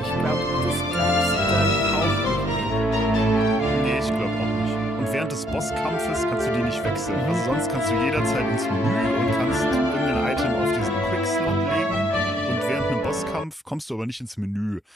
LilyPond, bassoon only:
\new Staff \with { instrumentName = "Bassoon" } { \time 3/4 \key d \minor \tempo 4 = 135 f2 f4 | g2~ g8 r8 | a4 a4 a4 | a2 a8 r8 |
a2. | bes2. | a2.~ | a2. |
\key d \major b2 a4~ | a2 g4 | }